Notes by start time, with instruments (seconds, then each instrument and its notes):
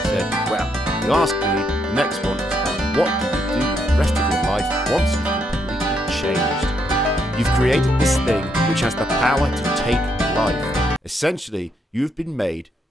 Already playing: five-string banjo B3, resonator guitar played with a steel bar A4
0.05 upright bass A1, five-string banjo A3, steel-string acoustic guitar C5
0.19 five-string banjo B3, steel-string acoustic guitar E5
0.31 mandolin B3 E4 C5 A5, five-string banjo G4, steel-string acoustic guitar G5
0.46 five-string banjo A3, steel-string acoustic guitar F#5
0.59 upright bass B1, five-string banjo E4, steel-string acoustic guitar E5
0.74 five-string banjo G4, steel-string acoustic guitar D5
0.86 upright bass A1, five-string banjo A3, mandolin B3 E4 C5 A5, steel-string acoustic guitar C#5
1.02 five-string banjo B3, steel-string acoustic guitar C5
1.14 upright bass G1, five-string banjo D4, resonator guitar played with a steel bar G4, steel-string acoustic guitar B4
1.30 five-string banjo G4
1.41 five-string banjo G3, mandolin B3 G4 D5 G5
1.57 five-string banjo D4
1.69 upright bass D2, five-string banjo G3
1.84 five-string banjo D4
1.95 mandolin B3 G4 D5 G5, five-string banjo B3
2.11 five-string banjo G3, steel-string acoustic guitar A#4
2.23 upright bass G1, five-string banjo G3, steel-string acoustic guitar B4
2.39 five-string banjo B3, steel-string acoustic guitar C5
2.51 mandolin B3 G4 D5 G5, five-string banjo G4, steel-string acoustic guitar D5
2.66 five-string banjo G3, steel-string acoustic guitar D#5
2.78 upright bass D2, five-string banjo D4, steel-string acoustic guitar D5
2.94 five-string banjo G4
3.05 five-string banjo G3, mandolin B3 G4 D5 G5
3.21 five-string banjo B3, steel-string acoustic guitar C5
3.33 upright bass G1, five-string banjo G3, resonator guitar played with a steel bar D4, steel-string acoustic guitar B4
3.49 five-string banjo D4, steel-string acoustic guitar C5
3.60 five-string banjo G3, mandolin B3 G4 D5 G5, steel-string acoustic guitar D5
3.76 five-string banjo B3, steel-string acoustic guitar D#5
3.88 upright bass D2, five-string banjo D4, steel-string acoustic guitar D5
4.04 five-string banjo G3, steel-string acoustic guitar C5
4.15 mandolin B3 G4 D5 G5, five-string banjo D4, steel-string acoustic guitar E5
4.31 five-string banjo B3, steel-string acoustic guitar F#5
4.43 upright bass G1, five-string banjo B3, steel-string acoustic guitar G5
4.59 steel-string acoustic guitar F#5
4.70 mandolin B3 G4 D5 G5, five-string banjo D4, steel-string acoustic guitar E5
4.86 five-string banjo G4, steel-string acoustic guitar D#5
4.98 upright bass D2, five-string banjo G3, steel-string acoustic guitar D5
5.13 five-string banjo D4, steel-string acoustic guitar B4
5.25 five-string banjo G3, mandolin B3 G4 D5 G5
5.41 five-string banjo B3
5.53 upright bass G1, steel-string acoustic guitar G2, five-string banjo G3
5.69 five-string banjo D4
5.80 steel-string acoustic guitar D3 G3 B3 G4, mandolin B3 G4 D5 G5, five-string banjo B3
5.96 five-string banjo G4
6.08 upright bass D2, steel-string acoustic guitar D3, five-string banjo D4
6.23 five-string banjo G3, resonator guitar played with a steel bar G4
6.35 steel-string acoustic guitar D3 G3 B3 G4, mandolin B3 G4 D5 G5, five-string banjo B3, resonator guitar played with a steel bar F#4
6.51 five-string banjo D4, resonator guitar played with a steel bar A4
6.62 upright bass G1, steel-string acoustic guitar G2, five-string banjo G3, resonator guitar played with a steel bar B4
6.78 five-string banjo B3, resonator guitar played with a steel bar C5
6.89 upright bass G1, steel-string acoustic guitar D3 G3 B3 G4, mandolin B3 G4 D5 G5, five-string banjo D4, resonator guitar played with a steel bar D5
7.05 five-string banjo G4, resonator guitar played with a steel bar D#5
7.17 upright bass A1, steel-string acoustic guitar A2, five-string banjo G3, resonator guitar played with a steel bar D5
7.33 five-string banjo D4, resonator guitar played with a steel bar C5
7.44 upright bass B1, steel-string acoustic guitar B2, mandolin B3 G4 D5 G5, five-string banjo G4, resonator guitar played with a steel bar B4
7.60 five-string banjo G3, resonator guitar played with a steel bar A4
7.73 upright bass C2, steel-string acoustic guitar C3, five-string banjo C4, resonator guitar played with a steel bar G4
7.88 resonator guitar played with a steel bar A4
7.99 steel-string acoustic guitar E3 G3 C4 E4, mandolin C4 E4 C5 G5, five-string banjo C4, resonator guitar played with a steel bar C5
8.15 five-string banjo G3, steel-string acoustic guitar C4 E4, resonator guitar played with a steel bar D5
8.27 upright bass B1, steel-string acoustic guitar G2, five-string banjo C4, resonator guitar played with a steel bar E5
8.43 five-string banjo E4
8.54 upright bass A1, steel-string acoustic guitar E3 G3 C4 E4, mandolin C4 E4 C5 G5, five-string banjo G4
8.70 five-string banjo C4, resonator guitar played with a steel bar C#5
8.82 upright bass G1, steel-string acoustic guitar G2, five-string banjo G3, resonator guitar played with a steel bar D5
8.97 five-string banjo D4, resonator guitar played with a steel bar D#5
9.09 steel-string acoustic guitar D3 G3 B3 G4, mandolin B3 G4 D5 G5, five-string banjo B3, resonator guitar played with a steel bar E5
9.25 steel-string acoustic guitar B3 G4, five-string banjo G4, resonator guitar played with a steel bar F#5
9.37 upright bass D2, steel-string acoustic guitar D3, five-string banjo D4, resonator guitar played with a steel bar G5
9.53 five-string banjo G3, resonator guitar played with a steel bar B4
9.64 steel-string acoustic guitar D3 G3 B3 G4, mandolin B3 G4 D5 G5, five-string banjo B3, resonator guitar played with a steel bar D5
9.80 five-string banjo D4, resonator guitar played with a steel bar G5
9.92 upright bass G1, steel-string acoustic guitar G2, five-string banjo B3, resonator guitar played with a steel bar F#5
10.08 resonator guitar played with a steel bar G5
10.19 upright bass G1, steel-string acoustic guitar D3 G3 B3 G4, mandolin B3 G4 D5 G5, five-string banjo G4, resonator guitar played with a steel bar E5
10.35 five-string banjo D4, resonator guitar played with a steel bar D#5
10.47 upright bass A1, steel-string acoustic guitar D3, five-string banjo B3, resonator guitar played with a steel bar D5
10.63 five-string banjo G3, resonator guitar played with a steel bar C5
10.74 upright bass B1, steel-string acoustic guitar D3 G3 B3 G4, mandolin B3 G4 D5 G5, five-string banjo D4, resonator guitar played with a steel bar B4
10.90 five-string banjo G4, resonator guitar played with a steel bar A4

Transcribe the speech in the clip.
said, Well, If you ask me, the next one is about what do you do with the rest of your life once you've completely changed. You've created this thing which has the power to take life. Essentially, you've been made